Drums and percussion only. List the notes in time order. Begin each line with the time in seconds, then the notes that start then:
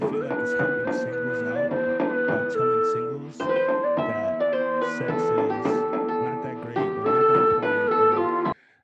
0.01 frame drum
0.31 frame drum
0.59 frame drum
0.87 frame drum
1.71 frame drum
2.00 frame drum
2.28 frame drum
3.40 frame drum
3.68 frame drum
3.97 frame drum
5.09 frame drum
5.38 frame drum
5.65 frame drum
5.93 frame drum
6.78 frame drum
7.06 frame drum
7.34 frame drum
7.63 frame drum
8.46 frame drum